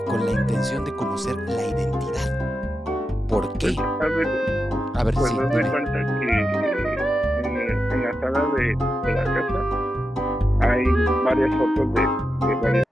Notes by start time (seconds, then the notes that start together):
Already playing: G2 A#4
0.06 G3 C4 E4 G#4
0.20 A#4
0.31 C2 C5
0.36 C5 C#5
0.43 A#4
0.53 G3 C4 E4 C5
0.78 E2 G4
1.00 G3 C4 E4
1.24 F2 G4
1.36 G#4
1.47 G#3 C4 F4 A#4
1.70 C2 A#4
1.92 G#3 C4 F4
2.06 A#4
2.16 C2 C5
2.40 G3 C4 E4
2.63 D2
2.86 A3 D4 F#4
3.09 G1
3.32 B3 D4 G4
3.55 G1
3.77 B3 D4 G4
4.01 G#1 B4
4.24 C4 D#4 G#4 C5
4.47 G1
4.71 C4 D#4 G#4
4.94 F1
5.16 C4 F4 G#4
5.40 B1 C5
5.50 D5
5.62 C4 F4 G#4 C5
5.84 C2 G#4
6.08 C4 D#4 G4
6.28 G2 F5
6.38 D#5
6.54 C4 D#4 G4
6.62 D5
6.73 B4
6.78 G1
6.85 D#5
6.96 B3 D4 G4 D5
7.23 D2
7.43 B3 D4 G4 D5
7.55 C5
7.65 G#1 B4
7.90 C4 D#4 G#4
8.13 D#2
8.35 C4 D#4 G#4
8.57 F1
8.80 C4 F4 G#4
9.03 F1 B4
9.16 C5
9.25 C4 F4 G#4
9.48 G1 G4
9.71 B3 D4 G4
9.95 B1
10.16 G1 B3 D4 G4
10.41 G1
10.62 B3 D4 G4
10.85 D#2 G4
10.95 G#4
11.06 B3 D4 G4
11.30 G#1 D#4
11.51 C4 D#4 G#4
11.76 G1
11.96 C4 D#4 G#4
12.19 F1
12.41 C4 F4 G#4
12.63 C2 B4
12.73 C5